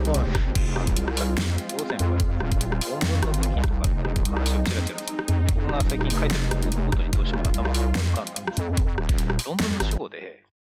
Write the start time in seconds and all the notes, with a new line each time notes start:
Already playing: C2 G#3 C4 G4
0.05 closed hi-hat
0.14 C2, closed hi-hat
0.26 F1
0.35 kick, cross-stick, closed hi-hat
0.46 G#1
0.55 F1 F4, kick, closed hi-hat, crash
0.76 cross-stick
0.87 kick, closed hi-hat
0.96 C2, closed hi-hat
1.08 cross-stick
1.17 open hi-hat
1.38 F2, snare, closed hi-hat
1.58 closed hi-hat
1.69 closed hi-hat
1.79 closed hi-hat
1.90 cross-stick
1.99 F2, closed hi-hat
2.20 kick, closed hi-hat
2.40 D#1, cross-stick
2.52 kick, closed hi-hat
2.61 closed hi-hat
2.72 cross-stick
2.81 open hi-hat
3.02 F2, snare, closed hi-hat
3.23 G#1, cross-stick, closed hi-hat
3.34 closed hi-hat
3.43 closed hi-hat
3.54 C2
3.64 kick, cross-stick, closed hi-hat
3.84 F1 D#4, kick, closed hi-hat
4.05 cross-stick
4.16 kick, closed hi-hat
4.25 C2, closed hi-hat
4.37 cross-stick
4.46 open hi-hat
4.66 F2, snare, closed hi-hat
4.87 closed hi-hat
4.98 closed hi-hat
5.08 closed hi-hat
5.19 cross-stick
5.28 F2, closed hi-hat
5.49 kick, closed hi-hat
5.69 D#1, cross-stick
5.80 kick, closed hi-hat
5.90 closed hi-hat
6.01 cross-stick
6.10 F1, open hi-hat
6.31 snare, closed hi-hat
6.51 F1, cross-stick, closed hi-hat
6.62 closed hi-hat
6.72 closed hi-hat
6.92 F1, kick, cross-stick, closed hi-hat
7.13 F1 F4, kick, closed hi-hat
7.34 cross-stick
7.45 kick, closed hi-hat
7.54 C2, closed hi-hat
7.65 cross-stick
7.75 open hi-hat
7.95 F2, snare, closed hi-hat
8.16 closed hi-hat
8.27 closed hi-hat
8.36 closed hi-hat
8.47 cross-stick
8.57 F2, closed hi-hat
8.77 kick, closed hi-hat
8.98 D#1, cross-stick
9.09 kick, closed hi-hat
9.18 closed hi-hat
9.30 cross-stick
9.39 open hi-hat
9.60 F2, snare, closed hi-hat
9.80 G#1, cross-stick, closed hi-hat
9.91 closed hi-hat